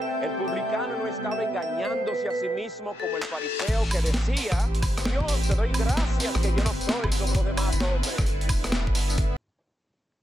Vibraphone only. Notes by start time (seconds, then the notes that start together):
0.02 E5
0.48 E5
1.32 E5
1.62 E5
1.85 C5
2.08 B4
2.30 B4
3.00 A4
3.37 A4